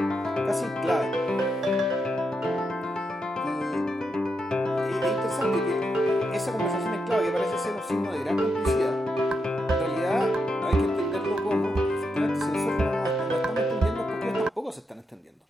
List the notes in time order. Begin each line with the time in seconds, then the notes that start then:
Already playing: G2 G4 A4 B4 C5 D5
0.10 F4
0.25 E4
0.36 C3
0.50 E4
0.63 G4
0.76 C4
0.87 E4 A4
1.02 A4
1.13 C4 B4
1.28 G3
1.39 G4 C5
1.63 G3 D5
1.73 D5
1.79 G4 D5
1.90 E4 C5
2.05 C3
2.18 E4
2.32 D4
2.42 F3 A4
2.58 A4
2.70 C5
2.83 F4
2.96 A4
3.10 D5
3.22 F4
3.36 C4
3.47 D5
3.61 C5
3.73 G2
3.87 D5
4.01 B4
4.14 G2
4.25 B4
4.39 A4
4.51 C3
4.65 E4
4.77 G4
4.92 C4
5.02 E4 C5
5.18 A4
5.30 C4
5.41 G3 A4
5.53 G4
5.70 F4
5.82 G3
5.95 G4 A4
6.06 E4 G4
6.21 C3
6.33 E4
6.47 D4
6.59 F3 F4
6.74 A4
6.86 C5
7.11 A4
7.26 D5
7.36 F4 B4
7.52 C4
7.64 D5
7.78 C4
7.90 G2
8.04 D5
8.16 B4
8.29 G2
8.38 A4 B4
8.55 A4
8.65 C3 G4, calabash thump
8.81 A4
9.06 E4
9.17 E4 G4
9.31 calabash click
9.44 C3
9.58 E4
9.69 E4 C5, calabash thump
9.85 F4
9.96 G4
10.10 G3
10.21 E4 A4
10.34 D4, calabash click
10.48 C4
10.62 F4
10.73 G2 G4, calabash thump
10.88 E5
10.99 F4
11.12 B3, calabash click
11.24 G4 B4
11.38 calabash click
11.51 G2
11.64 B4
11.75 B3 G4, calabash thump
11.90 C5
12.03 D5
12.16 D3
12.29 B4
12.41 A4, calabash click
12.54 G3
12.68 C5
12.79 C3, calabash thump
12.93 A4
13.05 C5
13.19 E4, calabash click
13.30 E4 B4
13.44 calabash click
13.56 C3 C5
13.70 E4
13.81 E4, calabash thump
13.95 F4
14.08 G4
14.22 G3
14.34 E4 A4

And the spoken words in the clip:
casi en clave. El- es es interesante que esa conversación es clave, que parece ser un signo de gran complicidad, en realidad hay que entenderlo como, efectivamente, si nosotros no nos no estamos entendiendo es porque ellos tampoco se están entendiendo.